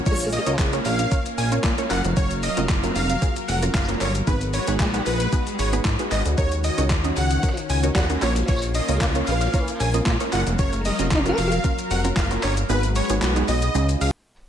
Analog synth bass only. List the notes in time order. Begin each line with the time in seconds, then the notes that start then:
0.06 A#1
0.47 C#2
0.59 C#2
0.85 A#1
1.38 A#1
1.64 A#2
1.91 F#1
2.04 F1
2.17 F#1
2.57 F1
2.70 F#1
2.96 F1
3.48 F1
3.75 F#1
4.01 G1
4.27 G#1
4.68 G#1
4.80 A#1
5.06 A#1
5.59 G#1
5.85 G#2
6.12 G#1
6.26 D2
6.38 D#2
6.78 C#2
6.91 D#2
7.17 C#2
7.70 C#2
7.96 D#2
8.22 A#1
8.48 A#1
8.89 C#2
9.01 C#2
9.28 A#1
9.80 A#1
10.06 A#2
10.33 F#1
10.47 F1
10.59 F#1
10.99 F1
11.12 F#1
11.38 F1
11.91 F1
12.17 F#1
12.43 G1
12.69 G#1
13.10 G#1
13.22 B1
13.48 B1
13.75 C#2
14.01 C#2